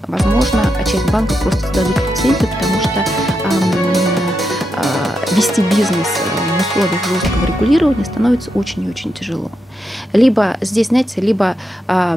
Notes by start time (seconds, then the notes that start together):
0.19 D3 F#3 A3 B3 C#4 F#4 C#5 D5 F#5, kick, closed hi-hat, tambourine, riser
0.31 A3 B4, closed hi-hat
0.41 B1 D4 B4, open hi-hat, tambourine
0.53 B1 D4 D5 F#5, closed hi-hat, tambourine
0.63 B4 D5, kick, closed hi-hat, tambourine
0.75 B4 F#5 A5, closed hi-hat
0.85 B1 D4 B4, open hi-hat, tambourine
0.97 B1 F#4 B4, closed hi-hat, tambourine
1.08 D4 B4 G#5, kick, closed hi-hat, tambourine
1.19 A3 B4, closed hi-hat
1.29 B1 D4 D5 F#5, kick, open hi-hat, tambourine
1.40 B1 D4 B4, closed hi-hat, tambourine
1.52 B4 D5, kick, closed hi-hat, tambourine
1.63 B4 C#5 E5, closed hi-hat
1.74 B1 B3 D4 B4, open hi-hat, tambourine
1.85 F#1 F#4 B4, closed hi-hat, tambourine
1.95 C#3 E3 E4 A4 C#5 E5, kick, closed hi-hat, tambourine
2.07 A3 A4, closed hi-hat
2.18 A1 E4 A4, open hi-hat, tambourine
2.29 A1 E4 C#5 E5, closed hi-hat, tambourine
2.40 A3 A4 A5, kick, closed hi-hat, tambourine
2.51 E5 G#5, closed hi-hat
2.62 A1 C#4 A4, open hi-hat, tambourine
2.73 A1 A4, closed hi-hat, tambourine
2.84 A4 C#5 F#5, kick, closed hi-hat, tambourine
2.95 A4, closed hi-hat
3.06 A1 E4 C#5 E5, open hi-hat, tambourine
3.17 A1 C#4 A4, closed hi-hat, tambourine
3.28 E4 A4, kick, closed hi-hat, tambourine
3.39 A4 C#5, closed hi-hat
3.50 A1 E4 A4, open hi-hat, tambourine
3.61 A2 A4, closed hi-hat, tambourine
3.72 D3 F#3 A3 B3 C#4 F#4 C#5 D5 F#5, kick, closed hi-hat, tambourine
3.84 A3 B4, closed hi-hat
3.94 B1 D4 B4, open hi-hat, tambourine
4.06 B1 D4 D5 F#5, closed hi-hat, tambourine
4.17 B4 D5, kick, closed hi-hat, tambourine
4.28 B4 F#5 A5, closed hi-hat
4.39 B1 D4 B4, open hi-hat, tambourine
4.50 B1 F#4 B4, closed hi-hat, tambourine
4.60 D4 B4 G#5, kick, closed hi-hat, tambourine
4.72 A3 B4, closed hi-hat
4.83 B1 D4 D5 F#5, open hi-hat, tambourine
4.93 B1 D4 B4, closed hi-hat, tambourine
5.05 B4 D5, kick, closed hi-hat, tambourine
5.16 B4 C#5 E5, closed hi-hat
5.26 B1 A#3 D4 A#4 B4, open hi-hat, tambourine
5.38 F#1 F#4 B4, closed hi-hat, tambourine
5.49 C#3 G#3 A#3 C#4 E5 G#5, kick, closed hi-hat, tambourine
5.60 G#3 C#5, closed hi-hat
5.71 F#1 C#4 C#5, kick, open hi-hat, tambourine
5.82 F#1 C#4 E5 G#5, closed hi-hat, tambourine
5.93 G#3 G#4 C#5, kick, closed hi-hat, tambourine
6.04 A#4 F#5 A#5, closed hi-hat
6.15 F#1 A#3 C#5, kick, open hi-hat, tambourine
6.26 F#1 F#4 C#5, closed hi-hat, tambourine
6.37 G#4 A#5 C#6, kick, closed hi-hat, tambourine
6.48 F#4 C#5, kick, closed hi-hat
6.59 F#1 C#4 A#5 C#6, kick, open hi-hat, tambourine
6.70 F#1 A#3 C#5, kick, closed hi-hat, tambourine
6.81 C#4 C#5, kick, closed hi-hat, tambourine
6.92 F#4 A#5 C#6, kick, closed hi-hat
7.03 F#1 C#4 C#5, kick, open hi-hat, tambourine
7.14 F#2 F#4 C#5, kick, closed hi-hat, tambourine
7.25 B1 A3 F#4 D6, kick, clap, impact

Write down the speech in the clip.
Возможно, часть банков просто сдадут лицензию, потому что вести бизнес в условиях жесткого регулирования становится очень и очень тяжело. Либо здесь, знаете, либо